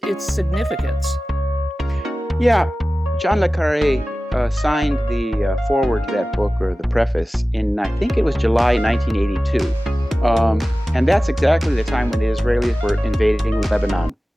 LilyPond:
<<
  \new Staff \with { instrumentName = "Soft synth lead" } { \time 4/4 \key des \major \tempo 4 = 119 des''4 \tuplet 3/2 { ees''8 f''8 des''8 } des''8 des''4 des''8 | bes'4 bes'4 des''4. r8 | des''4 \tuplet 3/2 { ees''8 f''8 des''8 } des''8 des''8 f''8. f''16~ | f''8. r2. r16 |
des''4 \tuplet 3/2 { ees''8 f''8 des''8 } des''8 des''4 des''8 | bes'4 bes'4 des''4. r8 | des''4 \tuplet 3/2 { ees''8 f''8 des''8 } des''8 des''16 ees''16 ees''8 c''8 | }
  \new Staff \with { instrumentName = "Synth pluck" } { \time 4/4 \key des \major <aes des' f' aes'>4. r2 <aes des' f' bes'>8 | <bes des' ees' ges'>4. r2 <aes des' ees' aes'>8~ | <aes des' ees' aes'>4 r2 r8 <aes des' ees' aes'>8 | <bes des' f' bes'>4. r2 <bes des' f' c''>8 |
<aes des' f' aes'>4. r2 <aes des' f' aes'>8 | <bes des' ees' ges'>4. r2 <aes des' ees' aes'>8~ | <aes des' ees' aes'>4 r2 r8 <aes des' ees' bes'>8 | }
  \new Staff \with { instrumentName = "FM bass" } { \clef bass \time 4/4 \key des \major r8 des,4 des,4 des,4 des,8 | r8 ees,4 ees,4 ees,4 aes,,8 | r8 aes,,4 aes,,4 aes,,4 aes,,8 | r8 bes,,4 bes,,4 bes,,4 bes,,8 |
r8 des,4 des,4 des,4 des,8 | r8 ees,4 ees,4 ees,4 aes,,8 | r8 aes,,4 aes,,4 aes,,4 aes,,8 | }
  \new DrumStaff \with { instrumentName = "Drums" } \drummode { \time 4/4 r4 r4 r4 r4 | r4 r4 r4 r4 | r4 r4 r4 r4 | r4 r4 r4 r4 |
bd4 <hc bd sn>4 bd4 <hc bd sn>4 | <hh bd>8 hh8 <hc hh bd sn>8 hh8 <hh bd>8 hh8 <hc hh bd sn>8 hh8 | <hh bd>8 hh8 <hc hh bd sn>8 hh8 <hh bd>8 hh8 <hc hh bd sn>8 hh8 | }
>>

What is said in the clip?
its significance? Yeah, John Le Carre uh, signed the uh, foreword to that book or the preface in, I think it was July 1982. Um, and that's exactly the time when the Israelis were invading Lebanon